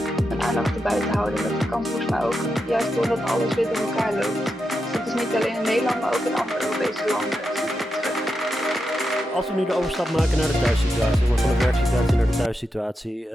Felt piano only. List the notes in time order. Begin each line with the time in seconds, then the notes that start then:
Already playing: G3 A#3 D#4 G4
0.18 G3 A#3 D#4 G4
0.53 G3 A#3 D#4 A#4
0.89 G3 A#3 D#4 G4
1.25 G3 A#3 D#4 G4
1.72 G3 A#3 D#4 G4
2.08 G3 A#3 D#4 G4
2.44 C3 G3 A#3 D#4 A#4
2.80 C3 G3 C4 D#4 G4
3.15 C3 G3 C4 D#4 G4
3.75 C3 G3 C4 D#4 G4
4.11 C3 G3 C4 D#4 G4
4.70 C3 G3 C4 D#4 G4
5.06 C3 G3 C4 D#4 G4
5.65 C3 G3 C4 D#4 G4
6.01 C3 G3 C4 D#4 G4
6.61 C3 G3 C4 D#4 G4
7.08 C3 G3 C4 D#4 G4
7.56 C3 G3 C4 D#4 G4
8.04 C3 G3 C4 D#4 G4
8.27 C3 G3 C4 G4
8.51 C3 G3 C4 D#4 G4
8.75 C3 G3 D#4 G4
8.99 C3 G3 C4 D#4 G4
9.23 C3 G3 C4 D#4 G4
9.47 C3 G3 C4 D#4 G4
9.70 C3 G3 C4 D#4 G4
9.94 C3 G3 C4 D#4 G4